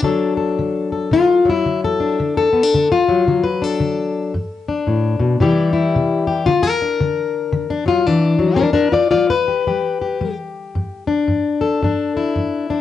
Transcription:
0.03 D3 F#3 D4 A4
0.37 A4
0.59 D3
0.92 A4
1.11 D3 F4
1.45 F#3
1.49 E4
1.66 D3
1.84 A4
2.00 D4
2.20 D3
2.37 A4
2.53 B3
2.63 D4
2.74 D3
2.92 F4
3.08 F#3
3.28 D3 F#3
3.44 B4
3.62 D4 A4
3.80 D3
4.34 G2
4.68 D4
4.87 A2
5.20 B2
5.40 C3 E3 G3 E4 G4
5.73 E4
5.96 C3
6.27 G4
6.46 D3 F4
6.63 A#4
6.82 D4
7.00 D3
7.53 D3
7.70 D4
7.86 F#3 F4
8.07 E3 D4
8.39 F#3
8.56 D4 A#4
8.62 G3
8.73 D4 A#4
8.92 F4 D5
9.11 G3 F4 D5
9.30 B4
9.48 G4
9.67 G3 G4
10.02 G4
10.21 G3
10.75 G2
11.07 D4
11.28 G2
11.61 A4
11.83 G2 D4
12.17 E4
12.36 G2
12.70 D4

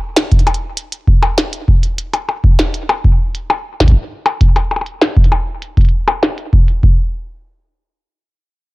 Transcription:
0.16 snare, closed hi-hat
0.32 kick, closed hi-hat
0.39 closed hi-hat
0.47 closed hi-hat, percussion blips
0.54 closed hi-hat
0.77 closed hi-hat
0.92 closed hi-hat
1.08 kick
1.23 percussion blips
1.38 snare, closed hi-hat
1.53 closed hi-hat
1.68 kick
1.83 closed hi-hat
1.98 closed hi-hat
2.14 closed hi-hat, percussion blips
2.29 percussion blips
2.44 kick
2.59 snare, closed hi-hat
2.74 closed hi-hat
2.89 percussion blips
3.04 kick
3.35 closed hi-hat
3.50 percussion blips
3.80 kick, snare, closed hi-hat
3.84 kick
3.88 kick, closed hi-hat
3.92 kick
4.26 closed hi-hat, percussion blips
4.41 kick, closed hi-hat
4.56 closed hi-hat, percussion blips
4.71 percussion blips
4.76 percussion blips
4.81 percussion blips
4.86 closed hi-hat
5.01 snare, closed hi-hat
5.17 kick
5.24 closed hi-hat
5.32 percussion blips
5.62 closed hi-hat
5.77 kick, closed hi-hat
5.81 closed hi-hat
5.85 closed hi-hat
5.89 closed hi-hat
6.08 closed hi-hat, percussion blips
6.23 snare, closed hi-hat
6.38 closed hi-hat
6.53 kick
6.68 closed hi-hat
6.83 kick

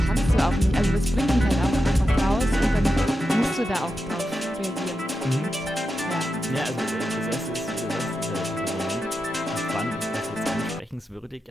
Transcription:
Already playing: E1 E3 B3 E4 G4
0.06 shaker
0.16 snare, closed hi-hat, shaker
0.29 D3 E3 G3 B3, kick, shaker
0.38 snare, closed hi-hat, shaker
0.51 E3, snare, shaker
0.61 E1, kick, closed hi-hat, shaker
0.74 E3, snare, shaker
0.84 E3, closed hi-hat, shaker
0.96 shaker
1.06 closed hi-hat, shaker
1.18 B1, snare, shaker
1.28 B1, snare, closed hi-hat, shaker
1.41 B3, shaker
1.51 snare, closed hi-hat, shaker
1.63 snare, closed hi-hat, shaker
1.73 E1, snare, closed hi-hat, shaker
1.85 E3, snare, closed hi-hat, shaker
1.95 kick, closed hi-hat, shaker
2.08 D3 E3 G3 A3 E4, kick, shaker
2.18 G3, snare, closed hi-hat, shaker
2.29 snare, shaker
2.40 E1 A3, closed hi-hat, shaker
2.52 B3, snare, shaker
2.62 snare, closed hi-hat, shaker
2.75 E3, snare, shaker
2.85 E1 E3, snare, closed hi-hat, shaker
2.96 G1 D3 E3 G3 B3 E4, snare, closed hi-hat, shaker
3.08 snare, closed hi-hat, shaker
3.20 E3, snare, shaker
3.30 E3 G3 A3 C4 F#4, snare, closed hi-hat, shaker
3.42 snare, closed hi-hat, shaker
3.52 A2 E3 G3 A3 C4 E4 G4, closed hi-hat, shaker
3.65 shaker
3.75 snare, closed hi-hat, shaker
3.87 shaker
3.97 closed hi-hat, shaker
4.09 A3, snare, shaker
4.19 D5, closed hi-hat, shaker
4.32 A3 D5, snare, shaker
4.41 A3, closed hi-hat, shaker
4.54 shaker
4.64 closed hi-hat, shaker
4.76 snare, shaker
4.86 closed hi-hat, shaker
4.99 E4, shaker
5.09 snare, closed hi-hat, shaker
5.21 snare, shaker
5.31 closed hi-hat, shaker
5.44 A3, shaker
5.53 D5, closed hi-hat, shaker
5.66 A4 G5, shaker
5.76 C4 G5, closed hi-hat, shaker
5.88 snare, shaker
5.98 D4 A5, closed hi-hat, shaker
6.11 E4 A5, snare, shaker
6.21 closed hi-hat, shaker
6.33 A3, shaker
6.43 A3, closed hi-hat, shaker
6.55 A4, snare, shaker
6.65 closed hi-hat, shaker
6.78 A3, snare, shaker
6.88 A3, closed hi-hat, shaker
7.00 snare, shaker
7.10 G3 A3 C4 E4, closed hi-hat, shaker
7.23 shaker
7.32 snare, closed hi-hat, shaker
7.45 shaker
7.55 closed hi-hat, shaker
7.67 A3, snare, shaker
7.77 closed hi-hat, shaker
7.90 A3, snare, shaker
8.00 A3, closed hi-hat, shaker
8.12 shaker
8.22 closed hi-hat, shaker
8.35 snare, shaker
8.45 closed hi-hat, shaker
8.57 E4, shaker
8.67 snare, closed hi-hat, shaker
8.79 snare, shaker
8.89 closed hi-hat, shaker
9.02 A3, shaker
9.12 closed hi-hat, shaker
9.24 A4, shaker
9.34 C4, closed hi-hat, shaker
9.46 snare, shaker
9.56 D4, closed hi-hat, shaker
9.69 E4, snare, shaker
9.79 shaker
9.91 A3, shaker
10.01 A3, closed hi-hat, shaker
10.14 A4, snare, shaker
10.24 shaker
10.36 A3, shaker
10.46 A3, snare, closed hi-hat, shaker
10.59 snare, shaker
10.69 E2 D3 E3 G3 B3 D4, closed hi-hat, shaker

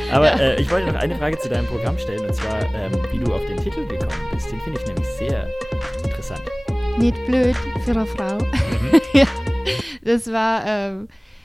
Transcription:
Already playing: G#4
0.04 C#2
0.15 A#1, kick, closed hi-hat
0.26 C#2 A#4
0.47 C5, cross-stick
0.58 C#2, kick, closed hi-hat
0.68 A#4, clap, closed hi-hat
0.90 A#1, kick
1.00 G#4, closed hi-hat
1.11 A#4
1.33 C5, cross-stick, closed hi-hat
1.43 closed hi-hat
1.54 C2 C5, kick, closed hi-hat
1.76 C3 C#5
1.86 C2, kick, closed hi-hat
1.97 C5
2.18 closed hi-hat
2.29 C2, kick
2.40 A#4, clap, closed hi-hat
2.51 E2, closed hi-hat
2.61 C2, kick, closed hi-hat
2.82 C3 C5
2.93 C2, kick, closed hi-hat
3.04 cross-stick
3.25 F1 G#4, kick, closed hi-hat
3.58 F1, kick, closed hi-hat
3.68 F1 A#4
3.90 F2 C5, cross-stick
4.01 F1, kick, closed hi-hat
4.11 A#4, clap, closed hi-hat
4.33 F1, kick
4.43 G#4, closed hi-hat
4.54 A#4
4.75 C2 C5, cross-stick, closed hi-hat
4.86 F1, closed hi-hat
4.96 F1 C5, kick, closed hi-hat
5.18 F2 C#5
5.29 C2, kick, closed hi-hat
5.40 C5
5.61 cross-stick, closed hi-hat
5.72 F1, kick
5.83 clap, closed hi-hat
5.88 closed hi-hat
5.93 F2, closed hi-hat
5.99 closed hi-hat
6.04 F1 C#5, kick, closed hi-hat
6.25 C5
6.36 G#1, closed hi-hat
6.47 C#5, cross-stick
6.68 A#1 G#4, kick, closed hi-hat
6.90 C#2
7.01 A#1, kick, closed hi-hat
7.11 C#2 A#4
7.33 C5, cross-stick
7.43 C#2, kick, closed hi-hat
7.54 A#4, clap, closed hi-hat
7.76 A#1, kick
7.86 G#4, closed hi-hat
7.97 A#4
8.18 C5, cross-stick, closed hi-hat
8.29 closed hi-hat
8.39 C2 C5, kick, closed hi-hat
8.61 C3 C#5
8.72 C2, kick, closed hi-hat
8.83 C5
9.04 closed hi-hat
9.15 C2, kick
9.25 A#4, clap, closed hi-hat
9.36 E2, closed hi-hat
9.47 C2, kick, closed hi-hat
9.68 C3 C5

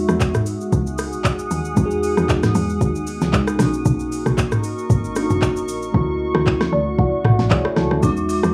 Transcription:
Already playing: G#3 B3 D#4 F#4 G#4 F#5 D#6
0.09 E2, cross-stick, shaker
0.20 kick, clap, shaker
0.34 cross-stick, mid tom, shaker
0.46 open hi-hat, shaker
0.61 shaker
0.72 C#2, kick, shaker
0.87 shaker
0.98 cross-stick, open hi-hat, shaker
1.13 B1, shaker
1.24 kick, clap, shaker
1.39 shaker
1.51 D#2, open hi-hat, shaker
1.65 shaker
1.74 E2 G#3 B3 D#4, kick, shaker
1.79 F#4
1.86 G#4
1.91 shaker
2.03 open hi-hat, shaker
2.17 E2, cross-stick, shaker
2.29 kick, clap, shaker
2.43 cross-stick, snare, mid tom, shaker
2.55 E2, open hi-hat, shaker
2.70 shaker
2.81 D#2, kick, shaker
2.96 shaker
3.07 open hi-hat, shaker
3.21 C#2, snare, shaker
3.32 G#3 B3 D#4 G#4, kick, clap, shaker
3.47 cross-stick, shaker
3.57 B1 A#3 C#4 D4 A#4 D#5 C#6, cross-stick, snare, open hi-hat, shaker
3.62 F#4
3.67 D#4
3.74 shaker
3.85 B1, kick, shaker
4.00 shaker
4.12 open hi-hat, shaker
4.26 B1, cross-stick, shaker
4.38 kick, clap, shaker
4.52 cross-stick, mid tom, shaker
4.64 open hi-hat, shaker
4.78 shaker
4.90 G#1, kick, shaker
5.04 shaker
5.15 A#3 C#4 D4 F#4, cross-stick, open hi-hat, shaker
5.23 D#4
5.30 F#1, shaker
5.42 kick, clap, shaker
5.57 shaker
5.68 A#1, open hi-hat, shaker
5.82 shaker
5.92 D2 A3 C#4 E4 F#4 E5, kick
5.97 F#4
6.35 D2, cross-stick
6.46 kick, clap
6.61 cross-stick, snare
6.73 D2 D5
6.99 C#2 F#5, kick
7.25 B1 F#5, cross-stick, mid tom
7.39 A1, snare
7.51 C#2 G#4 C#5 G#5, kick, clap
7.65 cross-stick
7.76 C#2 E4 A4 A5, cross-stick, snare
7.91 D2 C#4 F#4, cross-stick
8.01 E2 G#3 B3 D#4 G#4 F#5 D#6, kick, high agogo, shaker
8.06 F#4
8.17 shaker
8.29 open hi-hat, high agogo, shaker
8.43 E2, cross-stick, shaker

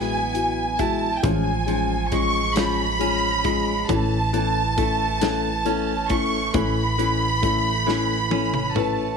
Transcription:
Already playing: A1 F#3 G#3 B3 E4 F#4 G#5
0.34 E4 F#4, closed hi-hat
0.79 G#3 E4 F#4 A5, kick, closed hi-hat
1.16 G5
1.23 A1 F3 G#3 C#4 F4 G#5, kick, closed hi-hat
1.67 F3 G#3 C#4 F4, closed hi-hat
2.12 G#3 C#4 F4 C#6, kick, closed hi-hat
2.55 F3 G#3 C#4 F4 B5, snare, closed hi-hat
2.99 G#3 C#4 F4, closed hi-hat
3.44 G#3 C#4 F4, kick, closed hi-hat
3.88 A1 E3 A3 C#4 E4 A5, kick, closed hi-hat
4.33 E3 A3 C#4 E4, closed hi-hat
4.77 A3 C#4 E4, kick, closed hi-hat
5.21 E3 A3 C#4 E4, snare, closed hi-hat
5.65 A3 C#4 E4, closed hi-hat
6.09 A3 C#4 E4 C#6, kick, closed hi-hat
6.53 A1 E3 A3 C#4 E4 B5, kick, closed hi-hat
6.98 E3 A3 C#4 E4, closed hi-hat
7.42 A3 C#4 E4, kick, closed hi-hat
7.87 E3 A3 C#4 E4, snare
8.30 A3 C#4 E4, high tom
8.54 mid tom
8.75 A3 C#4 E4 B4 A5, mid tom

